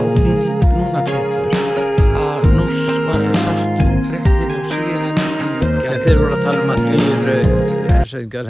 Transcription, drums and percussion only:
0.16 kick medium
0.16 closed hi-hat medium
0.41 tambourine medium
0.62 kick loud
0.62 closed hi-hat medium
0.62 tambourine soft
0.86 tambourine soft
1.07 closed hi-hat medium
1.31 tambourine medium
1.53 snare loud
1.53 closed hi-hat medium
1.53 tambourine soft
1.77 tambourine soft
1.98 kick loud
1.98 closed hi-hat medium
2.22 tambourine medium
2.44 kick loud
2.44 closed hi-hat medium
2.44 tambourine soft
2.68 tambourine soft
2.89 closed hi-hat medium
3.13 closed hi-hat soft
3.13 tambourine medium
3.34 snare loud
3.34 closed hi-hat medium
3.34 tambourine soft
3.59 tambourine soft
3.80 kick medium
3.80 closed hi-hat medium
4.04 tambourine medium
4.25 kick loud
4.25 closed hi-hat medium
4.25 tambourine soft
4.50 tambourine soft
4.71 closed hi-hat medium
4.95 tambourine medium
5.17 snare loud
5.17 closed hi-hat medium
5.17 tambourine soft
5.41 tambourine soft
5.62 closed hi-hat medium
5.86 tambourine medium
6.07 kick loud
6.07 closed hi-hat medium
6.07 tambourine soft
6.32 tambourine soft
6.53 closed hi-hat medium
6.77 closed hi-hat soft
6.77 tambourine medium
6.98 snare loud
6.98 closed hi-hat medium
6.98 tambourine soft
7.23 tambourine soft
7.44 kick medium
7.44 closed hi-hat medium
7.68 tambourine medium
7.89 kick loud
7.89 closed hi-hat medium
7.89 tambourine soft

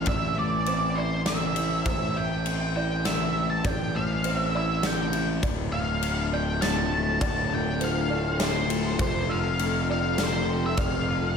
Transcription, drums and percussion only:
0.06 kick medium
0.06 ride medium
0.66 ride soft
1.26 snare medium
1.26 ride soft
1.56 ride soft
1.86 kick loud
1.86 ride medium
2.46 ride soft
3.05 snare medium
3.05 ride medium
3.65 kick loud
3.65 ride medium
4.24 ride medium
4.83 snare medium
4.83 ride soft
5.13 ride soft
5.43 kick medium
5.43 ride medium
6.03 ride soft
6.62 snare medium
6.62 ride soft
7.21 kick medium
7.21 ride medium
7.81 ride soft
8.40 snare medium
8.40 ride medium
8.70 ride medium
8.99 kick loud
8.99 ride medium
9.59 ride medium
10.18 snare medium
10.18 ride medium
10.78 kick loud
10.78 ride medium

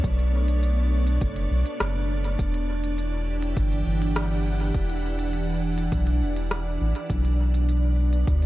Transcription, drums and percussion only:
0.04 kick loud
0.04 closed hi-hat medium
0.19 closed hi-hat soft
0.48 closed hi-hat soft
0.63 closed hi-hat medium
1.07 closed hi-hat soft
1.21 kick loud
1.21 closed hi-hat medium
1.36 closed hi-hat soft
1.66 closed hi-hat soft
1.80 cross-stick loud
1.80 closed hi-hat medium
2.24 closed hi-hat soft
2.39 kick loud
2.39 closed hi-hat medium
2.54 closed hi-hat soft
2.84 closed hi-hat soft
2.98 closed hi-hat soft
3.42 closed hi-hat soft
3.57 kick loud
3.57 closed hi-hat soft
3.72 closed hi-hat soft
4.02 closed hi-hat soft
4.16 cross-stick loud
4.16 closed hi-hat medium
4.60 closed hi-hat soft
4.74 kick loud
4.74 closed hi-hat medium
4.90 closed hi-hat soft
5.19 closed hi-hat soft
5.33 closed hi-hat medium
5.78 closed hi-hat soft
5.92 kick loud
5.92 closed hi-hat soft
6.07 closed hi-hat soft
6.36 closed hi-hat soft
6.51 cross-stick medium
6.51 closed hi-hat medium
6.95 closed hi-hat soft
7.10 kick loud
7.10 closed hi-hat medium
7.25 closed hi-hat soft
7.54 closed hi-hat soft
7.69 closed hi-hat medium
8.13 closed hi-hat soft
8.27 kick loud
8.27 closed hi-hat medium

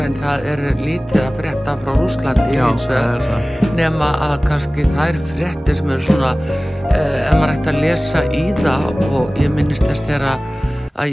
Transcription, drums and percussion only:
0.29 closed hi-hat soft
0.70 kick medium
0.70 closed hi-hat soft
1.13 snare loud
1.13 closed hi-hat medium
1.55 closed hi-hat soft
1.95 kick medium
1.95 closed hi-hat soft
2.36 kick loud
2.36 closed hi-hat medium
2.78 closed hi-hat soft
3.20 closed hi-hat soft
3.61 snare medium
3.61 closed hi-hat medium
4.02 snare soft
4.02 closed hi-hat soft
4.43 kick medium
4.43 closed hi-hat soft
4.84 kick medium
4.84 closed hi-hat medium
5.25 closed hi-hat medium
5.66 kick medium
5.66 closed hi-hat soft
6.07 snare loud
6.07 clap medium
6.07 closed hi-hat medium
6.50 closed hi-hat soft
6.90 kick medium
6.90 closed hi-hat soft
7.32 kick loud
7.32 closed hi-hat medium
7.73 closed hi-hat soft
8.15 closed hi-hat soft
8.57 snare medium
8.57 clap medium
8.79 snare medium
9.00 snare medium
9.18 mid tom medium
9.39 floor tom medium
9.60 floor tom medium
9.81 kick medium
9.81 crash medium
10.22 closed hi-hat soft
10.63 kick medium
10.63 closed hi-hat soft

